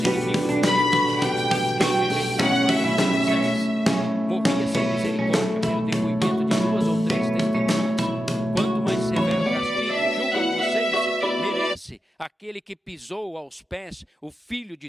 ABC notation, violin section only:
X:1
M:4/4
L:1/16
Q:1/4=102
K:Amix
V:1 name="Violin section"
z4 b4 g4 g4 | f2 e8 z6 | z16 | z12 z2 c2 |
d3 e3 f2 e4 d2 d2 |]